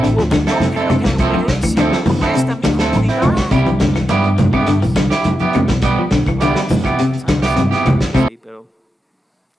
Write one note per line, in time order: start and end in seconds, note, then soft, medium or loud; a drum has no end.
0.03 0.18 A1 medium
0.03 0.12 D3 medium
0.03 closed hi-hat medium
0.18 0.45 D2 medium
0.18 0.27 F3 medium
0.18 snare soft
0.18 closed hi-hat soft
0.31 0.49 D3 medium
0.31 kick medium
0.31 snare medium
0.31 closed hi-hat soft
0.31 high conga medium
0.31 claves medium
0.47 0.65 C4 soft
0.47 0.65 E4 soft
0.47 0.64 A4 medium
0.47 snare medium
0.47 closed hi-hat soft
0.60 snare soft
0.60 closed hi-hat medium
0.60 high conga medium
0.60 low conga medium
0.76 0.94 C4 soft
0.76 0.94 E4 medium
0.76 0.94 A4 soft
0.76 closed hi-hat soft
0.90 0.99 C3 medium
0.90 closed hi-hat medium
0.90 high conga medium
0.90 low conga medium
0.90 claves medium
1.04 1.32 C2 medium
1.04 1.22 E3 medium
1.04 kick medium
1.04 snare medium
1.04 closed hi-hat soft
1.18 1.38 F3 medium
1.18 1.38 C4 medium
1.18 1.38 E4 medium
1.18 1.38 A4 medium
1.18 kick medium
1.18 closed hi-hat medium
1.18 claves medium
1.34 1.42 F3 medium
1.34 high conga medium
1.48 1.62 C2 medium
1.48 kick medium
1.48 snare medium
1.48 closed hi-hat medium
1.62 1.90 D2 medium
1.62 1.72 E3 medium
1.62 kick medium
1.62 closed hi-hat soft
1.62 claves medium
1.77 1.95 D3 medium
1.77 1.96 F3 medium
1.77 1.96 C4 medium
1.77 1.96 E4 medium
1.77 1.96 A4 medium
1.77 snare soft
1.77 closed hi-hat medium
1.77 high conga medium
1.92 snare medium
2.06 2.33 D3 medium
2.06 2.23 E3 medium
2.06 open hi-hat medium
2.06 high conga medium
2.06 low conga medium
2.21 2.39 C4 soft
2.21 2.39 E4 soft
2.21 2.39 A4 medium
2.21 kick medium
2.21 snare soft
2.21 closed hi-hat soft
2.21 claves medium
2.35 2.52 C3 medium
2.35 closed hi-hat medium
2.50 closed hi-hat soft
2.63 2.90 D2 medium
2.63 2.81 D3 medium
2.63 kick medium
2.63 snare medium
2.63 closed hi-hat soft
2.63 high conga medium
2.63 claves medium
2.79 2.97 C4 soft
2.79 2.97 E4 soft
2.79 2.97 A4 medium
2.79 snare medium
2.79 closed hi-hat soft
2.93 3.07 A1 medium
2.93 closed hi-hat medium
2.93 high conga medium
3.08 3.26 C4 soft
3.08 3.26 E4 soft
3.08 snare soft
3.08 closed hi-hat soft
3.22 3.36 D2 medium
3.22 3.39 F3 medium
3.22 closed hi-hat soft
3.22 low conga medium
3.22 claves medium
3.37 kick medium
3.37 snare medium
3.37 closed hi-hat soft
3.51 4.05 C2 medium
3.51 3.60 C3 medium
3.51 3.69 G3 medium
3.51 3.69 E4 medium
3.51 3.70 G4 medium
3.51 muted clean electric guitar stroke medium
3.51 kick medium
3.51 closed hi-hat medium
3.51 claves medium
3.66 3.75 E3 medium
3.66 closed hi-hat soft
3.66 high conga medium
3.80 3.89 D3 medium
3.80 kick medium
3.80 snare medium
3.80 closed hi-hat soft
3.80 low conga medium
3.95 4.12 E3 medium
3.95 snare soft
3.95 closed hi-hat soft
3.95 claves medium
4.09 4.50 G2 medium
4.09 4.27 G3 medium
4.09 4.27 B3 medium
4.09 4.27 E4 medium
4.09 4.28 G4 medium
4.09 closed hi-hat medium
4.09 high conga medium
4.24 closed hi-hat soft
4.38 4.47 E3 medium
4.38 closed hi-hat medium
4.38 high conga medium
4.38 low conga medium
4.53 4.66 G2 medium
4.53 4.62 C3 medium
4.53 4.71 B3 soft
4.53 4.71 E4 soft
4.53 4.70 G4 medium
4.53 kick medium
4.53 claves medium
4.67 4.85 G2 medium
4.67 4.76 D3 medium
4.67 closed hi-hat medium
4.82 5.09 C2 medium
4.82 4.91 E3 medium
4.82 closed hi-hat soft
4.96 5.13 D3 medium
4.96 kick medium
4.96 snare medium
4.96 closed hi-hat soft
4.96 high conga medium
4.96 claves medium
5.10 5.28 E4 medium
5.10 5.28 G4 medium
5.10 snare medium
5.10 closed hi-hat soft
5.24 closed hi-hat medium
5.24 high conga medium
5.24 low conga medium
5.39 5.58 B3 soft
5.39 5.58 E4 soft
5.39 5.57 G4 medium
5.39 closed hi-hat soft
5.39 high conga medium
5.53 5.63 C3 medium
5.53 closed hi-hat soft
5.53 low conga medium
5.53 claves medium
5.68 5.95 B1 medium
5.68 5.86 E3 medium
5.68 kick medium
5.68 snare medium
5.68 closed hi-hat soft
5.82 6.01 G3 medium
5.82 6.01 B3 medium
5.82 6.01 G4 medium
5.82 muted clean electric guitar stroke medium
5.82 kick medium
5.82 closed hi-hat medium
5.82 claves medium
5.99 6.07 F3 medium
6.11 6.25 B1 medium
6.11 6.21 D3 medium
6.11 kick medium
6.11 snare medium
6.11 closed hi-hat soft
6.26 6.53 C2 medium
6.26 6.36 E3 medium
6.26 kick medium
6.26 closed hi-hat soft
6.26 claves medium
6.40 6.59 D3 medium
6.40 6.58 G3 medium
6.40 6.59 B3 medium
6.40 6.59 E4 medium
6.40 6.59 G4 medium
6.40 closed hi-hat medium
6.40 high conga medium
6.55 snare medium
6.69 6.96 C3 medium
6.69 6.87 E3 medium
6.69 open hi-hat medium
6.69 high conga medium
6.69 low conga medium
6.84 7.02 B3 soft
6.84 7.02 E4 soft
6.84 7.01 G4 soft
6.84 kick medium
6.84 closed hi-hat soft
6.84 claves medium
6.99 7.16 C3 medium
6.99 closed hi-hat medium
7.13 closed hi-hat soft
7.28 7.54 C2 medium
7.28 7.45 D3 medium
7.28 kick medium
7.28 snare medium
7.28 closed hi-hat soft
7.28 high conga medium
7.28 claves medium
7.42 7.60 B3 soft
7.42 7.60 E4 soft
7.42 7.60 G4 medium
7.42 snare medium
7.42 closed hi-hat soft
7.56 7.71 G2 medium
7.56 7.73 C3 medium
7.56 closed hi-hat medium
7.56 high conga medium
7.71 7.89 B3 soft
7.71 7.89 E4 soft
7.71 7.88 G4 medium
7.71 snare soft
7.71 closed hi-hat soft
7.85 7.99 C2 medium
7.85 8.03 E3 medium
7.85 closed hi-hat medium
7.85 low conga medium
7.85 claves medium
8.01 kick medium
8.01 snare medium
8.01 closed hi-hat soft
8.14 8.29 D2 medium
8.14 8.23 C3 medium
8.14 8.29 F3 medium
8.14 8.29 C4 medium
8.14 8.29 E4 medium
8.14 8.29 A4 medium
8.14 kick medium
8.14 closed hi-hat medium
8.14 claves medium